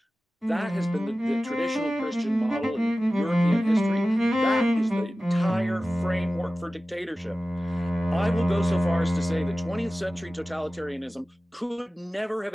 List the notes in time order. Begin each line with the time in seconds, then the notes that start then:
0.42 A3
0.55 G3
0.68 F3
0.94 G3
1.07 A3
1.21 A#3
1.47 C4
1.75 D4
1.99 C4
2.14 A#3
2.25 A3
2.50 D4
2.64 C4
2.77 A#3
3.00 A3
3.13 G3
3.27 F3
3.52 A#3
3.64 A3
3.77 G3
4.04 A3
4.19 A#3
4.33 C4
4.60 A#3
4.75 A3
4.90 G3
5.21 F3
5.51 A2
5.82 F2
7.15 F2